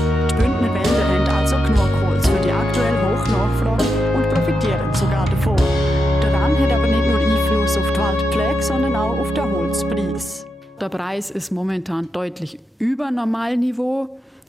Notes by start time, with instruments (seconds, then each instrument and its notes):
Already playing: fingered electric bass D#2, upright piano D#3 D#4 F#4 A#4, tonewheel organ A#3 D#4 F#4, saxophone section D#4 F#4 A#4
0.40 fingered electric bass F#2, saxophone section C#5, kick, ride
0.83 fingered electric bass C#2, upright piano C#3 C#4 F#4 G#4, tonewheel organ A#3 C#4 F#4, saxophone section F#4 A#4 D#5, snare, ride, tambourine
0.91 upright piano A#4
1.30 ride
1.76 fingered electric bass G1, saxophone section C#5, kick, ride, tambourine
2.23 fingered electric bass G#1, upright piano G#2 C#4 F4 G4, tonewheel organ G#3 C#4 E4, saxophone section F4 G#4, kick, ride, tambourine
2.27 tonewheel organ F4, saxophone section C#5
2.32 upright piano G#4
2.74 ride, tambourine
3.25 fingered electric bass A#1, saxophone section A#4, snare, ride
3.78 fingered electric bass G#1, upright piano G#2 C4 D#4 G#4, tonewheel organ G#3 C4 D#4, saxophone section D#4 G#4 C5, snare, tambourine
4.36 high tom
4.65 mid tom
4.94 fingered electric bass C2, mid tom, tambourine
5.26 floor tom
5.54 upright piano C#2 C#4 F4, tonewheel organ F3 G#3 C#4 G#4, kick, crash, tambourine
5.58 fingered electric bass C#2, upright piano G#4, saxophone section C#5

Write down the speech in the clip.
Die Bündner Wälder haben also genug Holz für die aktuell hohe Nachfrage und profitieren sogar davon. Daran hat aber nicht nur Einfluss auf die Waldpflege, sondern auch auf den Holzpreis. Der Preis ist momentan deutlich über Normalniveau.